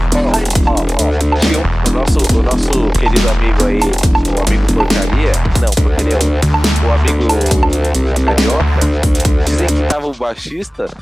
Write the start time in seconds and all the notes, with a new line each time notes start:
Already playing: E1
0.12 E1, closed hi-hat
0.34 open hi-hat, low woodblock
0.45 closed hi-hat
0.50 closed hi-hat
0.55 kick, closed hi-hat
0.67 low woodblock
0.77 closed hi-hat
0.89 closed hi-hat
0.99 D2, closed hi-hat
1.21 closed hi-hat
1.32 low woodblock
1.42 snare, closed hi-hat
1.54 closed hi-hat
1.64 E1
1.86 E1, closed hi-hat
2.08 kick, open hi-hat
2.19 closed hi-hat
2.24 closed hi-hat
2.29 E1, kick, closed hi-hat
2.51 closed hi-hat
2.63 closed hi-hat
2.73 closed hi-hat
2.94 E1, closed hi-hat
3.06 low woodblock
3.16 snare, closed hi-hat
3.28 closed hi-hat
3.38 E1
3.60 E1, closed hi-hat
3.82 open hi-hat, low woodblock
3.93 closed hi-hat
3.98 closed hi-hat
4.03 kick, closed hi-hat
4.15 low woodblock
4.25 closed hi-hat
4.37 closed hi-hat
4.47 G1, closed hi-hat
4.68 E1, closed hi-hat
4.80 low woodblock
4.90 snare, closed hi-hat
5.02 closed hi-hat
5.12 G1
5.34 E1, closed hi-hat
5.45 kick
5.55 kick, open hi-hat
5.67 closed hi-hat
5.72 closed hi-hat
5.77 D2, kick, closed hi-hat
5.99 closed hi-hat
6.11 closed hi-hat
6.21 closed hi-hat
6.42 D2, closed hi-hat
6.54 low woodblock
6.64 snare, closed hi-hat
6.76 closed hi-hat
6.86 D2
7.08 D2, closed hi-hat
7.29 open hi-hat, low woodblock
7.41 closed hi-hat
7.46 closed hi-hat
7.51 kick, closed hi-hat
7.63 low woodblock
7.73 closed hi-hat
7.85 closed hi-hat
7.95 C2, closed hi-hat
8.16 closed hi-hat
8.28 low woodblock
8.38 snare, closed hi-hat
8.50 closed hi-hat
8.60 D2
8.81 D2, closed hi-hat
9.03 kick, open hi-hat
9.15 closed hi-hat
9.20 closed hi-hat
9.25 D2, kick, closed hi-hat
9.47 closed hi-hat
9.58 closed hi-hat
9.68 closed hi-hat